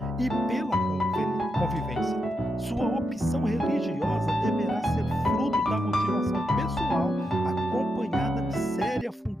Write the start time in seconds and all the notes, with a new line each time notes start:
Already playing: C#2
0.30 A3 B3 C#4 F4 A5
0.72 F#2 B5
1.00 B5
1.13 G#3 A3 E4 F#4 A5
1.40 G#5
1.54 C#2 A5
1.96 G#3 A3 E4 F#4 F#5
2.23 E5
2.38 B1
2.80 A3 B3 C#4 D4
3.21 E2
3.60 F#3 G#3 C#4 D4 E4 G#5
4.02 A1 A5
4.28 A5
4.43 G#3 A3 B3 C#4
4.69 F#5
4.84 E1 G#5
5.11 A5
5.25 G#3 A3 B3 C#4 B5
5.53 B5
5.66 G#2 D6
5.93 D6
6.07 F#3 G#3 B3
6.35 A5
6.49 C#2 B5
6.77 A5
6.90 F3 B3 C#4 G#5
7.31 F#2 F#3 A5
7.57 A5
7.71 F#3 A3 E4
8.13 C#2 C#3 F#5
8.53 F#3 A3 E4 E5
8.81 G#5
8.96 B1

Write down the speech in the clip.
e pela convivência. Sua opção religiosa deverá ser fruto da motivação pessoal, acompanhada de séria